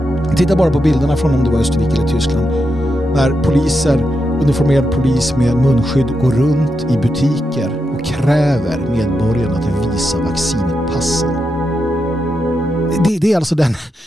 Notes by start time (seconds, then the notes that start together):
Already playing: C#2 D#3 A#3 C#4 F#4 A#4
7.30 C#2 E3
7.58 B3 B4
7.77 G#4